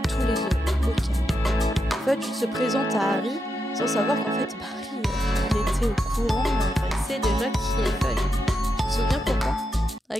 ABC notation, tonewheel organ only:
X:1
M:4/4
L:1/16
Q:1/4=96
K:F#m
V:1 name="Tonewheel organ"
[E,A,CA]3 [E,A,CA] z4 [E,A,CA]3 [E,A,CA] z4 | [E,A,CA]3 [E,A,CA] z4 [E,A,CA]3 [E,A,CA] z4 | [F,A,CA]3 [F,A,CA] z4 [F,A,CA]3 [F,A,CA] z2 [F,A,CA] z | [F,A,CA]3 [F,A,CA] z4 [F,A,CA]3 [F,A,CA] z4 |]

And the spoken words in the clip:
tous les deux au calme. Fudge se présente à Harry sans savoir qu'en fait, bah, Harry, euh, il était au courant, enfin, il sait déjà qui est Fudge. Tu te souviens pourquoi? À